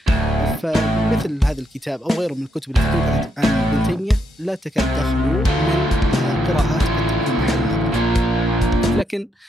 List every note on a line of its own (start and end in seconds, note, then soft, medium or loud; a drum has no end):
0.08 0.50 D1 medium
0.08 0.52 D2 loud
0.08 kick loud
0.08 open hi-hat soft
0.54 muted fingered electric bass stroke soft
0.54 muted overdriven electric guitar stroke medium
0.75 1.17 A1 medium
0.75 1.19 A2 medium
0.75 snare loud
0.75 open hi-hat medium
1.20 muted overdriven electric guitar stroke medium
1.20 muted fingered electric bass stroke soft
1.42 kick medium
1.42 open hi-hat medium
2.09 snare loud
2.09 open hi-hat soft
2.76 3.18 D1 medium
2.76 3.21 D2 loud
2.76 kick medium
2.76 open hi-hat medium
3.22 muted overdriven electric guitar stroke medium
3.22 muted fingered electric bass stroke soft
3.43 3.86 A1 medium
3.43 3.88 A2 medium
3.43 snare loud
3.43 open hi-hat medium
3.90 muted overdriven electric guitar stroke medium
3.90 muted fingered electric bass stroke soft
4.10 kick loud
4.10 open hi-hat medium
4.78 5.42 C2 medium
4.78 5.45 C3 medium
4.78 snare medium
4.78 open hi-hat medium
5.45 6.79 D2 medium
5.45 5.83 D2 medium
5.45 6.80 A2 medium
5.45 6.80 D3 medium
5.45 6.80 A3 medium
5.45 6.83 F4 medium
5.45 kick medium
5.45 crash medium
5.91 kick medium
5.91 closed hi-hat medium
6.02 kick medium
6.12 6.31 C3 medium
6.12 snare loud
6.12 closed hi-hat medium
6.36 6.72 A1 medium
6.58 kick medium
6.58 closed hi-hat medium
6.80 7.18 A1 medium
6.80 7.91 D2 medium
6.80 7.91 A2 medium
6.80 7.92 D3 medium
6.80 7.92 A3 medium
6.80 7.96 F4 medium
6.80 kick medium
6.80 closed hi-hat medium
7.26 closed hi-hat medium
7.38 7.65 C2 medium
7.48 snare loud
7.48 closed hi-hat medium
7.71 7.89 A1 medium
7.93 8.66 A#1 medium
7.93 9.02 A#2 medium
7.93 9.02 F3 medium
7.93 9.02 A#3 medium
7.93 9.02 D4 medium
7.93 9.02 F4 medium
7.93 9.02 A#4 medium
7.93 closed hi-hat medium
8.15 kick loud
8.15 closed hi-hat medium
8.61 kick medium
8.61 closed hi-hat medium
8.72 kick medium
8.83 9.02 F1 medium
8.83 snare loud
8.83 closed hi-hat medium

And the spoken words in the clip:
فمثل هذا الكتاب أو غيره من الكتب التي تكلمت عن ابن تيمية لا تكاد تخلو من آه، قراءات قد تكون محل نظر. لكن